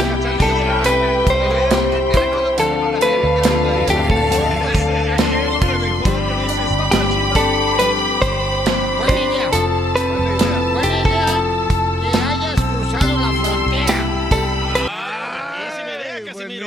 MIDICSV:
0, 0, Header, 1, 8, 480
1, 0, Start_track
1, 0, Key_signature, 0, "major"
1, 0, Tempo, 869565
1, 1422, Time_signature, 4, 2, 24, 8
1, 8212, End_track
2, 0, Start_track
2, 0, Title_t, "Violin section"
2, 0, Program_c, 0, 48
2, 0, Note_on_c, 0, 79, 89
2, 1402, Note_off_c, 0, 79, 0
2, 1424, Note_on_c, 0, 77, 95
2, 2858, Note_on_c, 0, 84, 98
2, 2863, Note_off_c, 0, 77, 0
2, 3340, Note_off_c, 0, 84, 0
2, 3341, Note_on_c, 0, 83, 109
2, 5262, Note_off_c, 0, 83, 0
2, 5265, Note_on_c, 0, 81, 94
2, 6944, Note_off_c, 0, 81, 0
2, 7176, Note_on_c, 0, 84, 102
2, 7637, Note_off_c, 0, 84, 0
2, 7653, Note_on_c, 0, 83, 102
2, 8212, Note_off_c, 0, 83, 0
2, 8212, End_track
3, 0, Start_track
3, 0, Title_t, "String section"
3, 0, Program_c, 1, 48
3, 0, Note_on_c, 1, 67, 66
3, 0, Note_on_c, 1, 76, 65
3, 0, Note_on_c, 1, 83, 76
3, 1402, Note_off_c, 1, 67, 0
3, 1402, Note_off_c, 1, 76, 0
3, 1403, Note_off_c, 1, 83, 0
3, 1419, Note_on_c, 1, 74, 66
3, 1420, Note_on_c, 1, 69, 70
3, 1420, Note_on_c, 1, 81, 80
3, 3321, Note_off_c, 1, 74, 0
3, 3322, Note_off_c, 1, 69, 0
3, 3322, Note_off_c, 1, 81, 0
3, 3340, Note_on_c, 1, 79, 71
3, 3340, Note_on_c, 1, 86, 80
3, 3341, Note_on_c, 1, 60, 73
3, 5242, Note_off_c, 1, 60, 0
3, 5242, Note_off_c, 1, 79, 0
3, 5242, Note_off_c, 1, 86, 0
3, 5261, Note_on_c, 1, 69, 73
3, 5261, Note_on_c, 1, 81, 65
3, 5263, Note_on_c, 1, 88, 78
3, 7162, Note_off_c, 1, 81, 0
3, 7180, Note_on_c, 1, 79, 62
3, 8212, Note_off_c, 1, 69, 0
3, 8212, Note_off_c, 1, 79, 0
3, 8212, Note_off_c, 1, 88, 0
3, 8212, End_track
4, 0, Start_track
4, 0, Title_t, "Clean electric guitar"
4, 0, Program_c, 2, 27
4, 0, Note_on_c, 2, 67, 86
4, 233, Note_on_c, 2, 69, 81
4, 237, Note_off_c, 2, 67, 0
4, 472, Note_off_c, 2, 69, 0
4, 474, Note_on_c, 2, 71, 95
4, 715, Note_off_c, 2, 71, 0
4, 718, Note_on_c, 2, 72, 101
4, 1192, Note_off_c, 2, 72, 0
4, 1199, Note_on_c, 2, 72, 88
4, 1431, Note_off_c, 2, 72, 0
4, 1433, Note_on_c, 2, 69, 92
4, 1667, Note_off_c, 2, 69, 0
4, 1669, Note_on_c, 2, 71, 97
4, 2151, Note_off_c, 2, 71, 0
4, 2153, Note_on_c, 2, 67, 78
4, 2266, Note_off_c, 2, 67, 0
4, 2268, Note_on_c, 2, 69, 75
4, 3083, Note_off_c, 2, 69, 0
4, 3817, Note_on_c, 2, 67, 83
4, 4061, Note_off_c, 2, 67, 0
4, 4063, Note_on_c, 2, 69, 88
4, 4297, Note_off_c, 2, 69, 0
4, 4299, Note_on_c, 2, 71, 100
4, 4364, Note_off_c, 2, 71, 0
4, 4535, Note_on_c, 2, 72, 100
4, 5006, Note_off_c, 2, 72, 0
4, 5013, Note_on_c, 2, 72, 85
4, 5256, Note_off_c, 2, 72, 0
4, 5258, Note_on_c, 2, 69, 97
4, 5323, Note_off_c, 2, 69, 0
4, 5495, Note_on_c, 2, 71, 91
4, 5979, Note_off_c, 2, 71, 0
4, 5981, Note_on_c, 2, 67, 75
4, 6100, Note_off_c, 2, 67, 0
4, 6102, Note_on_c, 2, 69, 79
4, 6920, Note_off_c, 2, 69, 0
4, 7669, Note_on_c, 2, 67, 91
4, 7733, Note_off_c, 2, 67, 0
4, 7906, Note_on_c, 2, 69, 81
4, 7970, Note_off_c, 2, 69, 0
4, 8144, Note_on_c, 2, 71, 97
4, 8212, Note_off_c, 2, 71, 0
4, 8212, End_track
5, 0, Start_track
5, 0, Title_t, "Steel-string acoustic guitar"
5, 0, Program_c, 3, 25
5, 0, Note_on_c, 3, 48, 67
5, 0, Note_on_c, 3, 55, 72
5, 0, Note_on_c, 3, 59, 79
5, 0, Note_on_c, 3, 64, 72
5, 0, Note_on_c, 3, 67, 78
5, 208, Note_off_c, 3, 67, 0
5, 215, Note_on_c, 3, 67, 53
5, 219, Note_off_c, 3, 64, 0
5, 220, Note_off_c, 3, 48, 0
5, 221, Note_off_c, 3, 55, 0
5, 222, Note_off_c, 3, 59, 0
5, 226, Note_on_c, 3, 64, 51
5, 231, Note_on_c, 3, 59, 46
5, 456, Note_on_c, 3, 55, 57
5, 458, Note_off_c, 3, 67, 0
5, 459, Note_off_c, 3, 64, 0
5, 465, Note_on_c, 3, 64, 56
5, 466, Note_off_c, 3, 59, 0
5, 471, Note_on_c, 3, 67, 61
5, 936, Note_off_c, 3, 55, 0
5, 939, Note_on_c, 3, 48, 69
5, 941, Note_off_c, 3, 64, 0
5, 942, Note_off_c, 3, 67, 0
5, 943, Note_on_c, 3, 55, 74
5, 947, Note_on_c, 3, 64, 70
5, 949, Note_on_c, 3, 67, 81
5, 1167, Note_off_c, 3, 67, 0
5, 1174, Note_on_c, 3, 67, 53
5, 1176, Note_off_c, 3, 64, 0
5, 1180, Note_off_c, 3, 48, 0
5, 1182, Note_off_c, 3, 55, 0
5, 1183, Note_on_c, 3, 64, 42
5, 1416, Note_on_c, 3, 50, 70
5, 1418, Note_off_c, 3, 67, 0
5, 1419, Note_on_c, 3, 53, 80
5, 1422, Note_off_c, 3, 64, 0
5, 1423, Note_on_c, 3, 60, 81
5, 1426, Note_on_c, 3, 62, 79
5, 1428, Note_on_c, 3, 69, 80
5, 1895, Note_off_c, 3, 50, 0
5, 1897, Note_on_c, 3, 50, 72
5, 1900, Note_off_c, 3, 53, 0
5, 1902, Note_on_c, 3, 53, 67
5, 1903, Note_off_c, 3, 60, 0
5, 1903, Note_off_c, 3, 69, 0
5, 1905, Note_off_c, 3, 62, 0
5, 1905, Note_on_c, 3, 60, 77
5, 1907, Note_on_c, 3, 62, 74
5, 1909, Note_on_c, 3, 69, 80
5, 2132, Note_off_c, 3, 69, 0
5, 2138, Note_on_c, 3, 69, 54
5, 2139, Note_off_c, 3, 50, 0
5, 2140, Note_off_c, 3, 62, 0
5, 2142, Note_off_c, 3, 53, 0
5, 2143, Note_off_c, 3, 60, 0
5, 2147, Note_on_c, 3, 62, 52
5, 2154, Note_on_c, 3, 60, 45
5, 2374, Note_off_c, 3, 60, 0
5, 2376, Note_on_c, 3, 53, 58
5, 2380, Note_off_c, 3, 69, 0
5, 2381, Note_off_c, 3, 62, 0
5, 2381, Note_on_c, 3, 60, 62
5, 2388, Note_on_c, 3, 62, 59
5, 2391, Note_on_c, 3, 69, 70
5, 2857, Note_on_c, 3, 50, 86
5, 2859, Note_off_c, 3, 53, 0
5, 2861, Note_off_c, 3, 60, 0
5, 2861, Note_on_c, 3, 53, 78
5, 2863, Note_off_c, 3, 69, 0
5, 2863, Note_on_c, 3, 60, 85
5, 2864, Note_off_c, 3, 62, 0
5, 2866, Note_on_c, 3, 62, 88
5, 2869, Note_on_c, 3, 69, 85
5, 3087, Note_off_c, 3, 69, 0
5, 3094, Note_on_c, 3, 69, 59
5, 3096, Note_off_c, 3, 62, 0
5, 3100, Note_off_c, 3, 50, 0
5, 3101, Note_off_c, 3, 53, 0
5, 3101, Note_off_c, 3, 60, 0
5, 3102, Note_on_c, 3, 62, 50
5, 3108, Note_on_c, 3, 60, 46
5, 3337, Note_off_c, 3, 60, 0
5, 3338, Note_off_c, 3, 69, 0
5, 3338, Note_on_c, 3, 43, 90
5, 3339, Note_off_c, 3, 62, 0
5, 3339, Note_on_c, 3, 50, 97
5, 3343, Note_on_c, 3, 53, 86
5, 3344, Note_on_c, 3, 60, 86
5, 3346, Note_on_c, 3, 62, 94
5, 3347, Note_on_c, 3, 67, 86
5, 3811, Note_off_c, 3, 43, 0
5, 3814, Note_off_c, 3, 50, 0
5, 3818, Note_on_c, 3, 43, 71
5, 3820, Note_off_c, 3, 62, 0
5, 3820, Note_off_c, 3, 67, 0
5, 3820, Note_on_c, 3, 50, 79
5, 3821, Note_off_c, 3, 53, 0
5, 3823, Note_off_c, 3, 60, 0
5, 3823, Note_on_c, 3, 53, 77
5, 3825, Note_on_c, 3, 60, 78
5, 3827, Note_on_c, 3, 62, 80
5, 3827, Note_on_c, 3, 67, 76
5, 4052, Note_off_c, 3, 67, 0
5, 4057, Note_off_c, 3, 62, 0
5, 4059, Note_on_c, 3, 67, 58
5, 4060, Note_off_c, 3, 43, 0
5, 4061, Note_off_c, 3, 50, 0
5, 4062, Note_off_c, 3, 53, 0
5, 4062, Note_off_c, 3, 60, 0
5, 4063, Note_on_c, 3, 62, 54
5, 4069, Note_on_c, 3, 60, 46
5, 4073, Note_on_c, 3, 53, 45
5, 4290, Note_off_c, 3, 53, 0
5, 4296, Note_off_c, 3, 60, 0
5, 4297, Note_on_c, 3, 53, 60
5, 4300, Note_off_c, 3, 62, 0
5, 4300, Note_off_c, 3, 67, 0
5, 4302, Note_on_c, 3, 60, 59
5, 4307, Note_on_c, 3, 62, 62
5, 4312, Note_on_c, 3, 67, 58
5, 4776, Note_on_c, 3, 43, 71
5, 4777, Note_off_c, 3, 62, 0
5, 4778, Note_off_c, 3, 53, 0
5, 4778, Note_off_c, 3, 67, 0
5, 4778, Note_on_c, 3, 50, 75
5, 4780, Note_off_c, 3, 60, 0
5, 4781, Note_on_c, 3, 53, 70
5, 4782, Note_on_c, 3, 60, 79
5, 4784, Note_on_c, 3, 62, 73
5, 4785, Note_on_c, 3, 67, 75
5, 5005, Note_off_c, 3, 67, 0
5, 5012, Note_on_c, 3, 67, 52
5, 5014, Note_off_c, 3, 62, 0
5, 5017, Note_off_c, 3, 60, 0
5, 5019, Note_off_c, 3, 43, 0
5, 5020, Note_off_c, 3, 50, 0
5, 5021, Note_off_c, 3, 53, 0
5, 5021, Note_on_c, 3, 62, 50
5, 5024, Note_on_c, 3, 60, 45
5, 5029, Note_on_c, 3, 53, 37
5, 5245, Note_off_c, 3, 53, 0
5, 5250, Note_off_c, 3, 60, 0
5, 5252, Note_on_c, 3, 53, 68
5, 5257, Note_off_c, 3, 67, 0
5, 5257, Note_on_c, 3, 60, 75
5, 5259, Note_off_c, 3, 62, 0
5, 5261, Note_on_c, 3, 64, 82
5, 5264, Note_on_c, 3, 69, 83
5, 5727, Note_off_c, 3, 53, 0
5, 5734, Note_on_c, 3, 53, 67
5, 5737, Note_off_c, 3, 60, 0
5, 5738, Note_off_c, 3, 69, 0
5, 5739, Note_on_c, 3, 60, 71
5, 5740, Note_off_c, 3, 64, 0
5, 5742, Note_on_c, 3, 64, 73
5, 5745, Note_on_c, 3, 69, 77
5, 5970, Note_off_c, 3, 69, 0
5, 5977, Note_on_c, 3, 69, 54
5, 5978, Note_off_c, 3, 53, 0
5, 5978, Note_off_c, 3, 64, 0
5, 5981, Note_off_c, 3, 60, 0
5, 5984, Note_on_c, 3, 64, 48
5, 5991, Note_on_c, 3, 60, 44
5, 6214, Note_off_c, 3, 60, 0
5, 6214, Note_on_c, 3, 53, 51
5, 6217, Note_off_c, 3, 64, 0
5, 6219, Note_off_c, 3, 69, 0
5, 6221, Note_on_c, 3, 60, 52
5, 6223, Note_on_c, 3, 64, 59
5, 6231, Note_on_c, 3, 69, 62
5, 6690, Note_off_c, 3, 53, 0
5, 6696, Note_on_c, 3, 53, 77
5, 6701, Note_off_c, 3, 60, 0
5, 6701, Note_off_c, 3, 64, 0
5, 6702, Note_off_c, 3, 69, 0
5, 6703, Note_on_c, 3, 60, 78
5, 6703, Note_on_c, 3, 64, 82
5, 6708, Note_on_c, 3, 69, 85
5, 6928, Note_off_c, 3, 69, 0
5, 6935, Note_on_c, 3, 69, 57
5, 6937, Note_off_c, 3, 64, 0
5, 6939, Note_off_c, 3, 53, 0
5, 6942, Note_off_c, 3, 60, 0
5, 6943, Note_on_c, 3, 64, 52
5, 6951, Note_on_c, 3, 60, 43
5, 7178, Note_off_c, 3, 69, 0
5, 7180, Note_on_c, 3, 48, 84
5, 7183, Note_off_c, 3, 64, 0
5, 7184, Note_on_c, 3, 55, 81
5, 7185, Note_off_c, 3, 60, 0
5, 7187, Note_on_c, 3, 59, 94
5, 7189, Note_on_c, 3, 64, 81
5, 7189, Note_on_c, 3, 67, 90
5, 7652, Note_off_c, 3, 48, 0
5, 7655, Note_off_c, 3, 55, 0
5, 7657, Note_off_c, 3, 59, 0
5, 7658, Note_on_c, 3, 48, 69
5, 7662, Note_off_c, 3, 64, 0
5, 7662, Note_on_c, 3, 55, 71
5, 7664, Note_off_c, 3, 67, 0
5, 7664, Note_on_c, 3, 59, 73
5, 7669, Note_on_c, 3, 64, 77
5, 7671, Note_on_c, 3, 67, 76
5, 7889, Note_off_c, 3, 67, 0
5, 7896, Note_on_c, 3, 67, 54
5, 7899, Note_off_c, 3, 64, 0
5, 7900, Note_off_c, 3, 48, 0
5, 7902, Note_off_c, 3, 55, 0
5, 7903, Note_off_c, 3, 59, 0
5, 7906, Note_on_c, 3, 64, 48
5, 7911, Note_on_c, 3, 59, 44
5, 8136, Note_on_c, 3, 55, 55
5, 8139, Note_off_c, 3, 67, 0
5, 8140, Note_off_c, 3, 64, 0
5, 8146, Note_off_c, 3, 59, 0
5, 8147, Note_on_c, 3, 64, 61
5, 8151, Note_on_c, 3, 67, 61
5, 8212, Note_off_c, 3, 55, 0
5, 8212, Note_off_c, 3, 64, 0
5, 8212, Note_off_c, 3, 67, 0
5, 8212, End_track
6, 0, Start_track
6, 0, Title_t, "Upright piano"
6, 0, Program_c, 4, 0
6, 0, Control_c, 4, 64, 127
6, 0, Note_on_c, 4, 48, 64
6, 0, Note_on_c, 4, 55, 48
6, 0, Note_on_c, 4, 64, 52
6, 220, Note_off_c, 4, 55, 0
6, 229, Note_on_c, 4, 55, 54
6, 454, Note_off_c, 4, 48, 0
6, 463, Note_on_c, 4, 48, 56
6, 920, Note_off_c, 4, 64, 0
6, 1163, Note_off_c, 4, 55, 0
6, 1183, Note_on_c, 4, 64, 53
6, 1400, Note_off_c, 4, 48, 0
6, 1415, Note_off_c, 4, 64, 0
6, 1423, Note_on_c, 4, 50, 63
6, 1429, Control_c, 4, 64, 0
6, 1513, Control_c, 4, 64, 127
6, 1660, Note_on_c, 4, 57, 52
6, 1903, Note_on_c, 4, 65, 57
6, 2133, Note_off_c, 4, 57, 0
6, 2142, Note_on_c, 4, 57, 54
6, 2369, Note_off_c, 4, 50, 0
6, 2377, Note_on_c, 4, 50, 56
6, 2840, Note_off_c, 4, 65, 0
6, 3080, Note_off_c, 4, 57, 0
6, 3102, Note_on_c, 4, 65, 58
6, 3318, Note_off_c, 4, 50, 0
6, 3335, Note_off_c, 4, 65, 0
6, 3340, Note_on_c, 4, 55, 65
6, 3349, Control_c, 4, 64, 0
6, 3456, Control_c, 4, 64, 127
6, 3580, Note_on_c, 4, 62, 54
6, 3809, Note_off_c, 4, 55, 0
6, 3817, Note_on_c, 4, 55, 52
6, 4051, Note_off_c, 4, 62, 0
6, 4059, Note_on_c, 4, 62, 58
6, 4292, Note_off_c, 4, 55, 0
6, 4301, Note_on_c, 4, 55, 58
6, 4998, Note_off_c, 4, 62, 0
6, 5023, Note_on_c, 4, 62, 55
6, 5239, Note_off_c, 4, 55, 0
6, 5255, Note_off_c, 4, 62, 0
6, 5265, Note_on_c, 4, 53, 67
6, 5270, Control_c, 4, 64, 0
6, 5358, Control_c, 4, 64, 127
6, 5499, Note_on_c, 4, 60, 54
6, 5731, Note_off_c, 4, 53, 0
6, 5739, Note_on_c, 4, 53, 55
6, 5969, Note_off_c, 4, 60, 0
6, 5977, Note_on_c, 4, 60, 55
6, 6213, Note_off_c, 4, 53, 0
6, 6221, Note_on_c, 4, 53, 56
6, 6917, Note_off_c, 4, 60, 0
6, 6942, Note_on_c, 4, 60, 50
6, 7160, Note_off_c, 4, 53, 0
6, 7175, Note_off_c, 4, 60, 0
6, 7178, Note_on_c, 4, 48, 61
6, 7190, Control_c, 4, 64, 0
6, 7276, Control_c, 4, 64, 127
6, 7421, Note_on_c, 4, 55, 51
6, 7665, Note_on_c, 4, 64, 52
6, 7892, Note_off_c, 4, 55, 0
6, 7901, Note_on_c, 4, 55, 60
6, 8137, Note_off_c, 4, 48, 0
6, 8146, Note_on_c, 4, 48, 58
6, 8212, Note_off_c, 4, 48, 0
6, 8212, Note_off_c, 4, 55, 0
6, 8212, Note_off_c, 4, 64, 0
6, 8212, End_track
7, 0, Start_track
7, 0, Title_t, "Fingered electric bass"
7, 0, Program_c, 5, 33
7, 0, Note_on_c, 5, 36, 91
7, 201, Note_off_c, 5, 36, 0
7, 221, Note_on_c, 5, 36, 90
7, 679, Note_off_c, 5, 36, 0
7, 700, Note_on_c, 5, 36, 90
7, 1423, Note_off_c, 5, 36, 0
7, 1423, Note_on_c, 5, 38, 94
7, 1760, Note_off_c, 5, 38, 0
7, 1785, Note_on_c, 5, 38, 86
7, 2122, Note_off_c, 5, 38, 0
7, 2142, Note_on_c, 5, 38, 94
7, 2600, Note_off_c, 5, 38, 0
7, 2619, Note_on_c, 5, 38, 87
7, 3078, Note_off_c, 5, 38, 0
7, 3101, Note_on_c, 5, 29, 93
7, 3324, Note_off_c, 5, 29, 0
7, 3341, Note_on_c, 5, 31, 91
7, 3679, Note_off_c, 5, 31, 0
7, 3701, Note_on_c, 5, 31, 88
7, 3813, Note_off_c, 5, 31, 0
7, 3820, Note_on_c, 5, 31, 100
7, 4519, Note_off_c, 5, 31, 0
7, 4537, Note_on_c, 5, 31, 86
7, 5237, Note_off_c, 5, 31, 0
7, 5263, Note_on_c, 5, 29, 103
7, 5600, Note_off_c, 5, 29, 0
7, 5625, Note_on_c, 5, 29, 82
7, 5961, Note_off_c, 5, 29, 0
7, 5983, Note_on_c, 5, 29, 91
7, 6440, Note_off_c, 5, 29, 0
7, 6459, Note_on_c, 5, 29, 88
7, 6918, Note_off_c, 5, 29, 0
7, 6941, Note_on_c, 5, 35, 91
7, 7165, Note_off_c, 5, 35, 0
7, 7181, Note_on_c, 5, 36, 93
7, 7519, Note_off_c, 5, 36, 0
7, 7542, Note_on_c, 5, 36, 92
7, 7880, Note_off_c, 5, 36, 0
7, 7902, Note_on_c, 5, 36, 94
7, 8212, Note_off_c, 5, 36, 0
7, 8212, End_track
8, 0, Start_track
8, 0, Title_t, "Drums"
8, 221, Note_on_c, 9, 36, 82
8, 222, Note_on_c, 9, 42, 75
8, 276, Note_off_c, 9, 36, 0
8, 277, Note_off_c, 9, 42, 0
8, 466, Note_on_c, 9, 42, 87
8, 521, Note_off_c, 9, 42, 0
8, 699, Note_on_c, 9, 36, 86
8, 700, Note_on_c, 9, 42, 69
8, 755, Note_off_c, 9, 36, 0
8, 755, Note_off_c, 9, 42, 0
8, 942, Note_on_c, 9, 42, 82
8, 946, Note_on_c, 9, 38, 109
8, 997, Note_off_c, 9, 42, 0
8, 1001, Note_off_c, 9, 38, 0
8, 1180, Note_on_c, 9, 42, 65
8, 1181, Note_on_c, 9, 36, 89
8, 1235, Note_off_c, 9, 42, 0
8, 1236, Note_off_c, 9, 36, 0
8, 1423, Note_on_c, 9, 42, 83
8, 1478, Note_off_c, 9, 42, 0
8, 1662, Note_on_c, 9, 42, 68
8, 1717, Note_off_c, 9, 42, 0
8, 1896, Note_on_c, 9, 42, 100
8, 1905, Note_on_c, 9, 38, 109
8, 1951, Note_off_c, 9, 42, 0
8, 1960, Note_off_c, 9, 38, 0
8, 2140, Note_on_c, 9, 42, 80
8, 2195, Note_off_c, 9, 42, 0
8, 2262, Note_on_c, 9, 36, 78
8, 2317, Note_off_c, 9, 36, 0
8, 2384, Note_on_c, 9, 42, 88
8, 2439, Note_off_c, 9, 42, 0
8, 2620, Note_on_c, 9, 36, 82
8, 2622, Note_on_c, 9, 42, 71
8, 2675, Note_off_c, 9, 36, 0
8, 2677, Note_off_c, 9, 42, 0
8, 2861, Note_on_c, 9, 42, 86
8, 2864, Note_on_c, 9, 38, 108
8, 2916, Note_off_c, 9, 42, 0
8, 2920, Note_off_c, 9, 38, 0
8, 3100, Note_on_c, 9, 36, 96
8, 3100, Note_on_c, 9, 42, 65
8, 3156, Note_off_c, 9, 36, 0
8, 3156, Note_off_c, 9, 42, 0
8, 3341, Note_on_c, 9, 36, 110
8, 3342, Note_on_c, 9, 42, 85
8, 3396, Note_off_c, 9, 36, 0
8, 3397, Note_off_c, 9, 42, 0
8, 3581, Note_on_c, 9, 42, 69
8, 3637, Note_off_c, 9, 42, 0
8, 3819, Note_on_c, 9, 42, 100
8, 3828, Note_on_c, 9, 38, 116
8, 3874, Note_off_c, 9, 42, 0
8, 3883, Note_off_c, 9, 38, 0
8, 4058, Note_on_c, 9, 36, 84
8, 4058, Note_on_c, 9, 42, 81
8, 4113, Note_off_c, 9, 42, 0
8, 4114, Note_off_c, 9, 36, 0
8, 4303, Note_on_c, 9, 42, 83
8, 4358, Note_off_c, 9, 42, 0
8, 4538, Note_on_c, 9, 36, 83
8, 4539, Note_on_c, 9, 42, 75
8, 4593, Note_off_c, 9, 36, 0
8, 4594, Note_off_c, 9, 42, 0
8, 4780, Note_on_c, 9, 42, 88
8, 4784, Note_on_c, 9, 38, 112
8, 4836, Note_off_c, 9, 42, 0
8, 4839, Note_off_c, 9, 38, 0
8, 5017, Note_on_c, 9, 42, 67
8, 5019, Note_on_c, 9, 36, 95
8, 5072, Note_off_c, 9, 42, 0
8, 5074, Note_off_c, 9, 36, 0
8, 5259, Note_on_c, 9, 42, 88
8, 5314, Note_off_c, 9, 42, 0
8, 5502, Note_on_c, 9, 42, 71
8, 5557, Note_off_c, 9, 42, 0
8, 5737, Note_on_c, 9, 42, 100
8, 5746, Note_on_c, 9, 38, 109
8, 5792, Note_off_c, 9, 42, 0
8, 5801, Note_off_c, 9, 38, 0
8, 5979, Note_on_c, 9, 42, 78
8, 6034, Note_off_c, 9, 42, 0
8, 6100, Note_on_c, 9, 36, 79
8, 6156, Note_off_c, 9, 36, 0
8, 6223, Note_on_c, 9, 42, 86
8, 6279, Note_off_c, 9, 42, 0
8, 6459, Note_on_c, 9, 36, 83
8, 6460, Note_on_c, 9, 42, 72
8, 6514, Note_off_c, 9, 36, 0
8, 6515, Note_off_c, 9, 42, 0
8, 6697, Note_on_c, 9, 42, 85
8, 6701, Note_on_c, 9, 38, 101
8, 6752, Note_off_c, 9, 42, 0
8, 6756, Note_off_c, 9, 38, 0
8, 6942, Note_on_c, 9, 36, 90
8, 6942, Note_on_c, 9, 42, 68
8, 6997, Note_off_c, 9, 36, 0
8, 6997, Note_off_c, 9, 42, 0
8, 7181, Note_on_c, 9, 42, 89
8, 7182, Note_on_c, 9, 36, 113
8, 7187, Note_on_c, 9, 54, 48
8, 7236, Note_off_c, 9, 42, 0
8, 7237, Note_off_c, 9, 36, 0
8, 7242, Note_off_c, 9, 54, 0
8, 7420, Note_on_c, 9, 42, 69
8, 7426, Note_on_c, 9, 54, 31
8, 7475, Note_off_c, 9, 42, 0
8, 7481, Note_off_c, 9, 54, 0
8, 7659, Note_on_c, 9, 42, 104
8, 7660, Note_on_c, 9, 54, 71
8, 7668, Note_on_c, 9, 38, 113
8, 7714, Note_off_c, 9, 42, 0
8, 7715, Note_off_c, 9, 54, 0
8, 7723, Note_off_c, 9, 38, 0
8, 7900, Note_on_c, 9, 36, 85
8, 7902, Note_on_c, 9, 42, 81
8, 7902, Note_on_c, 9, 54, 45
8, 7956, Note_off_c, 9, 36, 0
8, 7957, Note_off_c, 9, 42, 0
8, 7958, Note_off_c, 9, 54, 0
8, 8144, Note_on_c, 9, 42, 85
8, 8200, Note_off_c, 9, 42, 0
8, 8212, End_track
0, 0, End_of_file